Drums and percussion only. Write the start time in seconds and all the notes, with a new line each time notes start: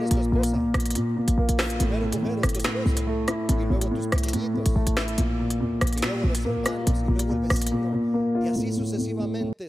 0.11 closed hi-hat
0.43 closed hi-hat
0.74 cross-stick, closed hi-hat
0.80 closed hi-hat
0.86 closed hi-hat
0.90 closed hi-hat
0.95 closed hi-hat
1.28 closed hi-hat
1.49 closed hi-hat
1.59 finger snap, cross-stick, snare, open hi-hat
1.70 closed hi-hat
1.80 closed hi-hat
2.12 closed hi-hat
2.43 cross-stick, closed hi-hat
2.49 closed hi-hat
2.55 closed hi-hat
2.60 closed hi-hat
2.64 finger snap, snare, closed hi-hat
2.97 closed hi-hat
3.28 cross-stick, closed hi-hat
3.49 closed hi-hat
3.81 closed hi-hat
4.12 cross-stick, closed hi-hat
4.18 closed hi-hat
4.23 closed hi-hat
4.28 closed hi-hat
4.33 closed hi-hat
4.66 closed hi-hat
4.87 closed hi-hat
4.97 finger snap, cross-stick, snare, closed hi-hat, open hi-hat
5.08 closed hi-hat
5.18 closed hi-hat
5.50 closed hi-hat
5.81 cross-stick, closed hi-hat
5.87 closed hi-hat
5.93 closed hi-hat
5.97 closed hi-hat
6.02 finger snap, snare, closed hi-hat
6.35 closed hi-hat
6.66 cross-stick, closed hi-hat
6.87 closed hi-hat
7.19 closed hi-hat
7.50 cross-stick, closed hi-hat
7.56 closed hi-hat
7.61 closed hi-hat
7.66 closed hi-hat